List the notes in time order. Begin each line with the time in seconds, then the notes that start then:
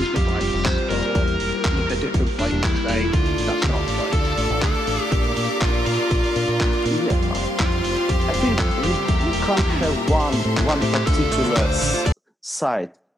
Already playing: G3 C4 F4 G4
0.04 closed hi-hat
0.16 F2 G4, kick, closed hi-hat
0.28 closed hi-hat
0.41 F1 G3 C4 F4 G4, open hi-hat
0.53 F1, closed hi-hat
0.65 F2 C5, kick, clap, closed hi-hat
0.78 closed hi-hat
0.90 F1 G3 C4 F4 G4 A#4, open hi-hat
1.03 closed hi-hat
1.15 E2 G3 A#3 E4 G4, kick, closed hi-hat
1.28 closed hi-hat
1.40 E1, open hi-hat
1.52 closed hi-hat
1.65 E2, kick, clap, closed hi-hat
1.77 closed hi-hat
1.89 E1, open hi-hat
2.02 closed hi-hat
2.14 E2, kick, closed hi-hat
2.27 open hi-hat
2.39 E1 D4, open hi-hat
2.51 E1 G3 A#3 E4 G4, closed hi-hat
2.64 E2 E4, kick, clap, closed hi-hat
2.76 closed hi-hat
2.88 E1 G3 A#3 E4 A4, open hi-hat
3.01 closed hi-hat
3.13 D2 A3 D4 F4 A4 D5 F5 D6, kick, closed hi-hat
3.26 closed hi-hat
3.38 A1, open hi-hat
3.51 closed hi-hat
3.63 D2 G4, kick, clap, closed hi-hat
3.76 closed hi-hat
3.88 A1, open hi-hat
4.00 closed hi-hat
4.13 D2 A4, kick, closed hi-hat
4.25 closed hi-hat
4.37 A1 A3 D4 F4 A4, open hi-hat
4.50 A1, closed hi-hat
4.62 D2 A4, kick, clap, closed hi-hat
4.75 closed hi-hat
4.87 A1 A3 D4 F4 A4, open hi-hat
5.00 closed hi-hat
5.12 A#1 A#3 D4 F4 G4 A#4 D5, kick, closed hi-hat
5.24 closed hi-hat
5.37 A#2, open hi-hat
5.49 closed hi-hat
5.61 A#1 F4, kick, clap, closed hi-hat
5.74 closed hi-hat
5.86 A#2 F4, open hi-hat
5.99 closed hi-hat
6.11 A#1, kick, closed hi-hat
6.23 open hi-hat
6.36 A#2 A#3 D4 F4 A#4, open hi-hat
6.48 A#2
6.60 A#1, kick, clap, closed hi-hat
6.73 closed hi-hat
6.85 A#2 A#3 D4 F4 A#4, open hi-hat
6.98 closed hi-hat
7.10 F2 G3 C4 F4 G4 C5 C6, kick, closed hi-hat
7.23 closed hi-hat
7.35 F1, open hi-hat
7.47 closed hi-hat
7.60 F2 F4, kick, clap, closed hi-hat
7.72 closed hi-hat
7.84 F1, open hi-hat
7.97 closed hi-hat
8.09 F2 G4, kick, closed hi-hat
8.21 closed hi-hat
8.34 F1 G3 C4 F4 G4, open hi-hat
8.46 F1, closed hi-hat
8.59 F2 A4, kick, clap, closed hi-hat
8.71 closed hi-hat
8.83 F1 G3 C4 F4 G4, open hi-hat
8.96 closed hi-hat
9.08 E2 G3 A#3 E4 G4 A#4 E5 A#5, kick, closed hi-hat
9.21 closed hi-hat
9.33 E1, open hi-hat
9.46 closed hi-hat
9.58 E2, kick, clap, closed hi-hat
9.70 closed hi-hat
9.83 E1, open hi-hat
9.95 closed hi-hat
10.07 A1 A4 C5 C6, kick, closed hi-hat
10.20 open hi-hat
10.32 A2, open hi-hat
10.45 A2 A3 C4 E4 A4, closed hi-hat
10.57 A1, kick, clap, closed hi-hat
10.70 clap, closed hi-hat
10.82 A2 A3 C4 E4 G4 C5, open hi-hat
10.94 clap
11.07 D2 D3 A3 D4 F4 A4 D5 F5 D6, kick, closed hi-hat, crash, cabasa
11.19 closed hi-hat
11.32 A1 A3, open hi-hat, cabasa
11.44 D3, closed hi-hat, cabasa
11.56 D2 D4 C5, kick, clap, closed hi-hat, cabasa
11.69 closed hi-hat
11.81 A1 D3, open hi-hat, cabasa
11.94 F4, cabasa
12.06 D2 D3 D5, kick, closed hi-hat, cabasa